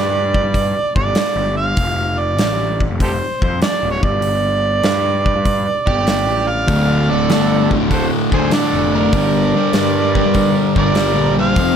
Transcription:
0.00 0.40 G2 medium
0.00 0.95 D5 medium
0.34 kick medium
0.43 0.72 G2 medium
0.54 kick medium
0.54 open hi-hat soft
0.96 1.14 G1 medium
0.96 1.53 D5 medium
0.96 kick medium
1.15 snare loud
1.15 open hi-hat soft
1.36 1.74 G1 medium
1.57 2.20 F5 loud
1.77 2.38 F1 loud
1.77 kick loud
1.77 open hi-hat soft
2.19 2.80 D5 medium
2.38 2.86 A1 medium
2.38 snare loud
2.38 open hi-hat medium
2.80 kick medium
2.90 3.19 F1 medium
3.00 3.12 G4 medium
3.00 3.11 A4 medium
3.00 3.40 C5 medium
3.00 kick medium
3.00 open hi-hat soft
3.42 3.60 F2 medium
3.42 3.61 C5 medium
3.42 kick medium
3.62 3.91 D5 medium
3.62 snare loud
3.62 open hi-hat soft
3.83 4.02 D1 medium
3.91 4.04 C#5 medium
4.03 4.80 G1 medium
4.03 5.87 D5 medium
4.03 kick medium
4.22 open hi-hat soft
4.84 5.32 G2 medium
4.84 snare medium
4.84 open hi-hat soft
5.26 kick medium
5.36 5.64 G2 medium
5.45 kick medium
5.45 open hi-hat soft
5.87 6.27 G1 medium
5.87 6.45 G4 medium
5.87 6.51 D5 medium
5.87 kick medium
6.07 snare loud
6.07 open hi-hat soft
6.27 6.65 A1 medium
6.48 7.10 D5 medium
6.48 7.11 F5 loud
6.67 7.29 D1 medium
6.67 7.09 D2 medium
6.67 7.09 A2 medium
6.67 7.10 D3 medium
6.67 kick loud
6.67 open hi-hat soft
7.10 7.29 D2 medium
7.10 7.29 A2 medium
7.10 7.30 D3 medium
7.10 7.71 A4 medium
7.10 7.71 D5 medium
7.29 7.77 G1 medium
7.29 7.69 D2 medium
7.29 7.69 A2 medium
7.29 7.70 D3 medium
7.29 snare loud
7.29 open hi-hat soft
7.70 7.89 D2 medium
7.70 7.90 A2 medium
7.70 7.90 D3 loud
7.70 kick medium
7.80 8.09 D1 medium
7.90 8.31 D2 medium
7.90 8.31 A2 medium
7.90 8.32 D3 medium
7.90 8.03 A4 medium
7.90 8.09 C5 medium
7.90 kick medium
7.90 open hi-hat soft
8.32 8.50 D2 medium
8.32 8.51 D2 medium
8.32 8.52 A2 medium
8.32 8.52 D3 medium
8.32 8.51 G#4 medium
8.32 8.51 C5 medium
8.32 kick medium
8.51 8.93 D2 medium
8.51 8.93 A2 medium
8.51 8.94 D3 loud
8.51 8.91 A4 medium
8.51 8.91 D5 medium
8.51 snare loud
8.51 open hi-hat medium
8.73 9.10 F1 medium
8.94 9.12 D2 medium
8.94 9.12 A2 medium
8.94 9.13 D3 medium
8.94 10.73 A#4 medium
8.94 10.73 D5 medium
9.13 9.51 G1 medium
9.13 9.54 G2 medium
9.13 9.55 D3 medium
9.13 9.56 G3 medium
9.13 kick loud
9.13 open hi-hat soft
9.55 9.73 G2 medium
9.55 9.74 D3 medium
9.55 9.75 G3 medium
9.73 10.21 G2 medium
9.73 10.14 G2 medium
9.73 10.15 D3 medium
9.73 10.16 G3 loud
9.73 snare loud
9.73 open hi-hat soft
10.15 10.34 G2 loud
10.15 10.35 D3 loud
10.15 10.35 G3 loud
10.15 kick medium
10.25 10.53 G2 medium
10.34 10.75 G2 medium
10.34 10.76 D3 medium
10.34 10.76 G3 medium
10.34 kick medium
10.34 open hi-hat soft
10.76 11.16 G1 medium
10.76 10.95 G2 medium
10.76 10.96 D3 medium
10.76 10.96 G3 medium
10.76 11.35 A#4 medium
10.76 11.34 D5 loud
10.76 kick medium
10.95 11.36 G2 medium
10.95 11.37 D3 medium
10.95 11.37 G3 loud
10.95 snare loud
10.95 open hi-hat soft
11.16 11.54 A#1 medium
11.38 11.56 G2 medium
11.38 11.56 D3 medium
11.38 11.56 G3 medium
11.38 11.75 C5 medium
11.38 11.75 F5 loud
11.56 11.75 F1 medium
11.56 11.75 F2 medium
11.56 11.75 C3 medium
11.56 11.75 F3 medium
11.56 kick loud
11.56 open hi-hat soft

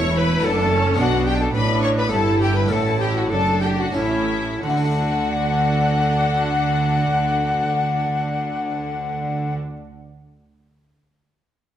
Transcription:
0.00 0.44 E1 medium
0.00 0.40 E2 medium
0.00 0.44 E2 loud
0.00 0.38 A3 medium
0.00 0.39 C#4 medium
0.00 0.40 E4 medium
0.00 0.44 E4 medium
0.00 0.16 C#5 loud
0.00 0.19 C#5 loud
0.00 0.17 C#6 loud
0.16 0.46 B4 loud
0.16 0.44 B4 loud
0.16 0.43 B5 loud
0.39 0.95 A3 medium
0.39 0.94 D4 medium
0.39 0.96 F#4 medium
0.44 0.98 F#1 loud
0.44 0.95 F#2 medium
0.44 0.98 F#2 medium
0.44 0.72 D4 loud
0.44 0.99 A4 loud
0.44 0.99 A5 loud
0.72 0.99 C#4 loud
0.94 2.06 B3 medium
0.94 2.06 D4 medium
0.94 2.07 F#4 medium
0.98 1.53 B1 loud
0.98 1.53 B2 loud
0.98 1.50 B2 medium
0.98 1.54 D4 medium
0.98 1.28 F#4 loud
0.98 1.27 F#4 medium
0.98 1.26 F#5 loud
1.26 1.40 G4 loud
1.26 1.40 G4 medium
1.26 1.40 G5 loud
1.40 1.46 A4 medium
1.40 1.53 A4 medium
1.40 1.54 A5 loud
1.53 2.10 A1 medium
1.53 2.10 A2 loud
1.53 2.08 A2 medium
1.53 2.11 D4 medium
1.53 1.60 B4 medium
1.53 1.82 B4 loud
1.53 1.82 B5 loud
1.82 1.96 C#5 loud
1.82 1.88 C#5 loud
1.82 1.88 C#6 loud
1.96 2.11 B4 loud
1.96 2.04 B4 medium
1.96 2.12 B5 loud
2.07 2.66 B3 medium
2.07 2.67 E4 medium
2.07 2.38 A4 loud
2.11 2.70 G1 medium
2.11 2.70 G2 medium
2.11 2.66 G2 medium
2.11 2.69 E4 medium
2.11 2.40 A4 loud
2.11 2.41 A5 loud
2.39 2.55 G4 medium
2.39 2.55 G4 loud
2.39 2.55 G5 loud
2.54 2.70 B4 loud
2.54 2.62 B4 loud
2.54 2.71 B5 loud
2.66 3.89 A3 medium
2.66 3.90 D4 medium
2.66 3.90 F#4 medium
2.66 2.73 A#4 loud
2.70 3.31 A1 loud
2.70 3.31 A2 medium
2.70 3.27 A2 medium
2.70 3.30 E4 medium
2.70 2.79 A4 loud
2.70 2.99 A4 loud
2.70 3.00 A5 loud
2.99 3.05 G4 loud
2.99 3.16 G4 loud
2.99 3.16 G5 loud
3.13 3.32 F#4 medium
3.13 3.22 F#4 medium
3.13 3.31 F#5 medium
3.30 3.95 F#1 medium
3.30 3.95 F#2 medium
3.30 3.91 F#2 medium
3.30 3.95 D4 medium
3.30 3.63 A4 loud
3.30 3.63 A4 medium
3.30 3.62 A5 loud
3.61 3.78 G4 medium
3.61 3.80 G4 loud
3.61 3.68 G5 loud
3.79 3.85 F#4 medium
3.79 3.96 F#4 medium
3.79 3.95 F#5 loud
3.92 4.61 A1 medium
3.92 4.61 A2 medium
3.92 4.59 A2 medium
3.92 4.60 C#4 medium
3.92 4.38 C#4 medium
3.92 4.61 E4 medium
3.92 4.60 E4 medium
3.92 4.61 E5 loud
3.97 4.64 E4 medium
4.62 9.54 D2 loud
4.62 9.53 D3 medium
4.62 9.56 D3 medium
4.62 9.54 D4 medium
4.62 9.53 F#4 medium
4.62 9.54 F#5 medium
4.62 9.54 F#5 loud
4.70 9.62 A3 medium
4.77 9.70 D4 medium
4.84 9.77 F#4 medium
4.92 9.84 D5 medium

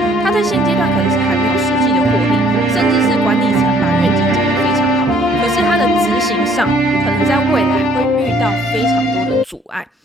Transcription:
0.00 0.49 D2 soft
0.00 0.56 D3 soft
0.00 0.51 G#3 medium
0.00 0.55 D#4 soft
0.00 0.03 F4 soft
0.00 0.49 F4 soft
0.00 0.43 F4 soft
0.28 0.53 G#3 soft
0.52 2.00 C2 soft
0.52 1.06 G3 medium
0.52 3.50 D4 medium
0.79 1.20 G2 soft
1.04 1.79 C4 medium
1.04 1.45 G4 soft
1.29 1.54 F4 soft
1.54 1.94 G4 soft
1.80 2.05 C4 soft
2.04 3.50 A#1 medium
2.04 2.31 A#3 medium
2.29 2.69 F2 soft
2.29 2.56 G#3 medium
2.54 2.81 A#3 medium
2.54 2.94 A#4 soft
2.79 3.05 C4 medium
2.79 3.05 G#4 soft
3.03 3.55 G#3 medium
3.03 3.45 A#4 soft
3.29 3.54 C4 soft
3.53 5.03 C2 medium
3.53 3.81 G3 medium
3.53 5.04 D4 medium
3.79 4.20 G2 soft
3.79 4.06 F3 medium
4.05 4.32 G3 medium
4.05 4.46 G4 soft
4.30 4.58 A#3 medium
4.30 4.57 F4 soft
4.57 5.07 C4 medium
4.57 4.97 G4 soft
4.83 5.08 D4 soft
5.07 6.60 D2 medium
5.07 6.65 F4 medium
5.32 5.74 D3 soft
5.32 5.60 A#3 medium
5.58 6.13 G#3 medium
5.58 5.99 F4 soft
5.85 6.11 D#4 soft
6.11 6.64 A#3 medium
6.11 6.54 F4 soft
6.38 6.65 D4 soft
6.64 8.23 C2 soft
6.64 7.13 D4 soft
6.64 7.21 D4 medium
6.93 7.36 G2 soft
7.19 7.74 C4 medium
7.19 7.45 D4 soft
7.19 7.63 G4 soft
7.47 7.74 D#4 soft
7.47 7.74 F4 soft
7.74 8.01 D4 medium
7.74 8.16 G4 soft
8.00 8.26 C4 soft
8.00 8.27 D4 soft
8.26 9.45 A#1 soft
8.26 8.80 D4 soft
8.26 9.26 F5 soft
8.78 9.45 C4 soft
8.78 9.06 C4 soft
9.04 9.28 A#3 soft
9.29 9.45 G#3 soft
9.29 9.45 A#4 soft
9.29 9.45 C5 soft
9.29 9.45 D5 soft

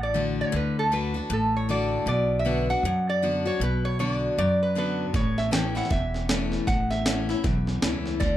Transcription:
0.00 0.42 A1 medium
0.00 0.50 A2 medium
0.00 0.41 D5 medium
0.14 0.51 D3 soft
0.14 0.52 A3 soft
0.14 0.52 D4 medium
0.14 0.52 F#4 medium
0.41 0.55 C#5 medium
0.52 1.19 D2 medium
0.52 0.91 D3 medium
0.56 0.77 B4 medium
0.79 0.94 A4 medium
0.92 1.14 D3 medium
0.92 1.14 A3 medium
0.92 1.14 D4 soft
0.92 1.13 F#4 medium
0.92 1.32 B4 medium
1.14 1.30 D4 soft
1.14 1.29 F#4 medium
1.30 1.95 A1 medium
1.30 2.04 A2 medium
1.30 1.53 A4 medium
1.57 1.70 C#5 medium
1.69 2.06 D3 medium
1.69 2.06 A3 medium
1.69 2.06 D4 medium
1.69 2.06 F#4 medium
1.69 1.98 D5 medium
2.06 2.72 B1 medium
2.06 2.81 B2 medium
2.06 2.36 D5 medium
2.39 2.70 E5 medium
2.45 2.67 D3 medium
2.45 2.68 B3 medium
2.45 2.68 D4 soft
2.45 2.68 F#4 medium
2.70 2.85 D4 soft
2.70 2.84 F#4 medium
2.70 2.84 F#5 medium
2.83 3.49 F#2 medium
2.83 3.58 F#2 medium
2.83 3.08 F#5 medium
3.10 3.47 D5 medium
3.22 3.45 D3 medium
3.22 3.45 B3 medium
3.22 3.45 D4 medium
3.22 3.44 F#4 medium
3.45 3.61 D4 soft
3.45 3.60 F#4 medium
3.45 3.62 C#5 medium
3.60 4.26 B1 medium
3.60 4.35 B2 medium
3.60 3.86 B4 medium
3.85 3.99 C#5 medium
3.99 4.36 D3 medium
3.99 4.36 B3 medium
3.99 4.36 D4 medium
3.99 4.37 F#4 medium
3.99 4.37 D5 medium
4.38 5.03 F#2 medium
4.38 5.12 F#2 medium
4.38 4.60 D5 medium
4.63 4.77 B4 medium
4.75 5.12 D3 soft
4.75 5.13 B3 medium
4.75 5.13 D4 medium
4.75 5.13 F#4 medium
4.75 5.06 B4 medium
5.14 5.79 A1 medium
5.14 5.88 A2 medium
5.14 5.39 C#5 medium
5.14 kick medium
5.14 snare soft
5.38 5.52 E5 medium
5.38 snare soft
5.51 5.74 E3 soft
5.51 5.75 A3 medium
5.51 5.75 C#4 medium
5.51 5.74 E4 medium
5.51 5.76 G5 medium
5.51 snare loud
5.51 hi-hat pedal medium
5.75 5.91 C#4 soft
5.75 5.90 E4 medium
5.75 5.92 F#5 loud
5.75 snare soft
5.84 snare soft
5.90 6.56 E1 medium
5.90 6.65 E2 medium
5.90 6.70 E5 medium
5.90 kick loud
5.90 snare soft
6.14 snare soft
6.29 6.66 E3 soft
6.29 6.67 A3 medium
6.29 6.67 C#4 medium
6.29 6.67 E4 medium
6.29 snare loud
6.29 hi-hat pedal medium
6.52 snare soft
6.67 7.33 A1 medium
6.67 6.89 F#5 medium
6.67 kick medium
6.67 snare soft
6.90 8.02 E5 medium
6.90 snare soft
7.06 7.28 E3 soft
7.06 7.28 A3 medium
7.06 7.29 C#4 medium
7.06 7.28 E4 medium
7.06 snare loud
7.06 hi-hat pedal medium
7.29 7.45 C#4 soft
7.29 7.44 E4 medium
7.29 snare soft
7.44 7.77 B1 medium
7.44 8.18 E2 medium
7.44 kick medium
7.44 snare soft
7.67 snare soft
7.82 8.16 C#2 medium
7.82 8.20 E3 medium
7.82 8.20 A3 soft
7.82 8.20 C#4 medium
7.82 8.21 E4 medium
7.82 snare loud
7.82 hi-hat pedal medium
8.06 snare soft
8.20 8.37 D2 medium
8.20 8.37 D3 medium
8.20 8.37 D5 medium
8.20 kick medium
8.20 snare soft

